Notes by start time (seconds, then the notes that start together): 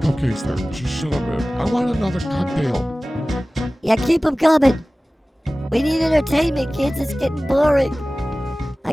Already playing: C#3 F#3 B3 C#4 E4
0.02 E3, closed hi-hat, shekere
0.17 C#2
0.30 E3 G#3 B3 C#4 G#4, snare, closed hi-hat, claves, shekere
0.42 C#2 C#3 F#3 B3 E4, snare
0.57 F#3, kick, closed hi-hat, claves, shekere
0.71 E3, kick, snare
0.84 C#2 E3 B3 C#4 G#4, kick, closed hi-hat, shekere
0.99 C#3
1.11 B1 C#3 D#3 F#3 A#3 B3 D#4 F#4, kick, closed hi-hat, claves, shekere
1.39 A#2 F#3 A#3 B3 F#4, muted clean electric guitar stroke, kick, snare, closed hi-hat, shekere
1.53 B1 A#3 D#4 F#4
1.66 C#3 D#3 F#3 B3 D#4, closed hi-hat, claves, shekere
1.80 D#3, muted fingered electric bass stroke
1.93 D#2 F#3 A#3 D#4 F#4, kick, open hi-hat, shekere
2.07 C#3 A#3 D#4 F#4, closed hi-hat, claves
2.20 D#3 C#4, closed hi-hat, shekere
2.34 F#2 C#3 F#3 B3 D#4
2.47 D#3 F#3 A#3 D#4 F#4, snare, closed hi-hat, claves, shekere
2.61 B3, muted fingered electric bass stroke, snare
2.74 B1 F#3, kick, closed hi-hat, claves, shekere
2.90 D#3
3.02 C#3 F#3 A#3 B3 D#4 F#4, muted fingered electric bass stroke, closed hi-hat, shekere
3.06 D#4
3.15 B2 C#3
3.29 B1 B2 D#3 F#3 A#3 B3 D#4, kick, snare, claves, shekere
3.56 B1 B2 D#3 F#3 A#3 B3 D#4, kick, snare, claves, shekere
3.97 B1 B2 D#3 F#3 A#3 B3 D#4, kick, snare, claves, shekere
4.64 B1 B2 D#3 F#3 A#3 B3 D#4, kick, snare, claves, shekere
5.46 C#2 C#3 E3 F#3 B3 D#4, kick, closed hi-hat, claves
5.74 C#3 E5, snare, closed hi-hat
5.87 C#3 F#3 B3 D#4 C#5, snare
6.00 B1 E3 B4, snare, closed hi-hat, claves
6.15 G#4, kick
6.28 C#3 E3 F#3 B3 D#4 E5, open hi-hat
6.42 B1 C#5, kick, closed hi-hat, claves
6.55 E3 B4, closed hi-hat
6.69 C#3
6.73 G#4
6.82 C#2 G#3, snare, closed hi-hat, claves
6.87 E5
6.96 C#3 C#5, closed hi-hat
7.09 G#3, closed hi-hat, claves
7.13 B4
7.23 E2 C#3 G#4
7.37 C#3 F#3 B3 F#4 E5, closed hi-hat
7.50 E3 C#5, kick, closed hi-hat
7.63 C#2 B2, kick, closed hi-hat, claves
7.69 B4
7.77 E3 G#4
7.91 C#3, snare, closed hi-hat
7.95 G#4 B4
8.06 C#3 F#3 B3 D#4
8.18 B1, kick, closed hi-hat, claves
8.32 D#3, kick
8.45 open hi-hat
8.59 B1 C#3, kick, snare, claves
8.73 closed hi-hat